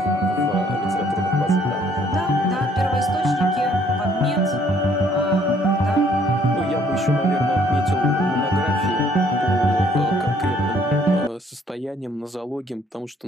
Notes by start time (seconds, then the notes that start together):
Already playing: F#5
0.06 G2
0.22 G2
0.37 D3
0.53 F#3 G5
0.69 B2
0.85 G2
1.01 G2
1.17 G2
1.33 D3
1.49 F#3 A5
1.65 B2
1.81 G2
1.97 G2
2.13 G2 G5
2.29 D3
2.44 F#3
2.61 B2
2.77 G2 F#5
2.93 G2
3.08 G2
3.25 D3
3.40 F#3
3.57 B2
3.73 G2
3.89 G2
4.05 G2 E5
4.21 D3
4.36 F#3 D5
4.53 B2
4.68 G2
4.84 G2
5.00 G2
5.16 D3
5.32 F#3
5.48 B2
5.64 G3 G5
5.80 G2
5.96 D4
6.12 G2
6.28 B2
6.44 B2
6.60 G2 E5
6.76 G2
6.92 G2
7.08 D3
7.24 F#3 F#5
7.40 B2
7.56 G2
7.72 G2
7.88 G2 G5
8.04 D3
8.20 F#3 A5
8.35 B2
8.51 G2
8.68 G2
8.83 G2
8.99 D3
9.15 F#3 F#5
9.32 B2
9.48 G2
9.63 G2
9.79 G2 G5
9.95 D3
10.11 F#3
10.27 B2
10.43 G2 A5
10.59 G2
10.75 G2 D5
10.91 D3
11.07 F#3
11.23 B2